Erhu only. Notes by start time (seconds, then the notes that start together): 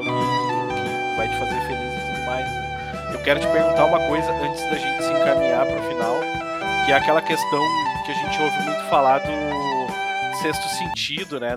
0.00 D6
0.09 B5
0.49 A5
0.70 G5
0.90 G5
1.52 A5
1.71 G5
2.95 E5
3.14 D5
3.35 E5
3.76 G5
3.97 G5
4.12 B5
4.18 A5
4.60 G5
4.82 G5
5.01 E5
5.41 D5
5.61 D5
5.80 B4
6.22 G5
6.41 E5
6.61 G5
7.02 A5
7.23 A5
7.43 B5
7.86 A5
8.05 A5
8.26 G5
8.67 E5
8.88 E5
9.09 D5
9.52 B5
9.72 A5
9.93 G5
10.33 B5
10.53 G5
10.73 A5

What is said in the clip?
O que, o que vai te fazer feliz e tudo mais, né? Eu quero te perguntar uma coisa antes da gente se encaminhar pro final, que é aquela questão que a gente ouve muito falar do sexto sentido, né?